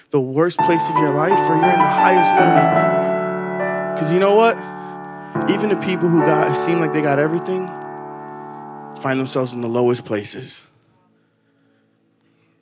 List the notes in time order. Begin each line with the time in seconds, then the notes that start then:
0.59 D2 A5
0.96 D4 F#4 B5
1.31 D3 D4 F#4 A5
1.63 B1 G5
1.80 B5
1.98 D4 G4 A5
2.17 G5
2.37 A1 E3 C#4 A4 F#5
2.56 E5
2.72 D2 F#3 D4 A4
2.76 E5
3.60 D5
5.35 D2 A2
6.17 F#4 A4 D5